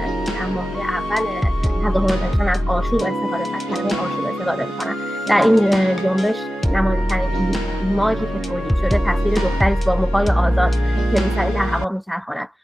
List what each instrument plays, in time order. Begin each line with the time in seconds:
Already playing: 808-style bass D#1, analog synth pad C#3 F#3 A#3 D#4, fm electric piano F#3 C#4 D#4 F4 A#4, flute A#5
0.05 fm electric piano F#3 C#4 D#4 F4 G#4
0.26 snare, closed hi-hat
0.74 flute C#6
1.16 closed hi-hat
1.42 808-style bass D#1, kick
1.62 808-style bass D#1, fm electric piano F3 C#4 D#4 F4 G#4, kick, closed hi-hat
1.69 fm electric piano F#3
1.90 flute C#6
2.08 flute D#6, snare, closed hi-hat
2.33 808-style bass D#1, kick
2.54 closed hi-hat
2.80 flute C#6
2.99 fm electric piano G#3 C#4 D#4 F4 B4, analog synth pad G#3 B3 F4, flute B5, closed hi-hat
3.45 closed hi-hat
3.60 closed hi-hat
3.68 fm electric piano G#3 C#4 D#4 F4 B4, flute D#6
3.76 closed hi-hat
3.90 flute C#6, snare, closed hi-hat
4.38 flute D#6
4.80 analog synth pad C#4, flute F6, closed hi-hat
5.26 fm electric piano G#3 C#4 D#4 F4 B4, closed hi-hat
5.42 closed hi-hat
5.57 closed hi-hat
5.72 flute G#4, snare, closed hi-hat
5.98 cross-stick
6.18 open hi-hat
6.62 808-style bass D#1, analog synth pad C#3 F#3 A#3 D#4, fm electric piano F#3 C#4 D#4 F4 A#4, flute A#4, kick, closed hi-hat
7.09 closed hi-hat
7.32 fm electric piano F#3 C#4 D#4 F4 A#4
7.53 snare, closed hi-hat
8.01 flute C#5
8.44 analog synth pad C#4, flute C#5, closed hi-hat
8.70 808-style bass D#1, kick
8.89 808-style bass D#1, fm electric piano F#3 C#4 D#4 F4 A#4, kick, closed hi-hat
9.36 flute A#4, snare, closed hi-hat
9.60 808-style bass D#1, kick
9.81 closed hi-hat
10.26 808-style bass A#1, analog synth pad D3 G#3 F4, fm electric piano G#3 A#3 D4 F4 A#4, flute G#4, closed hi-hat
10.73 closed hi-hat
10.95 fm electric piano G#3 A#3 D4 F4 G#4
11.16 snare, closed hi-hat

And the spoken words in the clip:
در ماهای اول تظاهرات نوشتن از آشوب استفاده می‌کنن کلمه آشوب استفاده می‌کنن. در این جنبش نمادی ترین ایماژی که تولید شده تصویر دختری با موهای آزاد که روسری در هوا میچرخاند.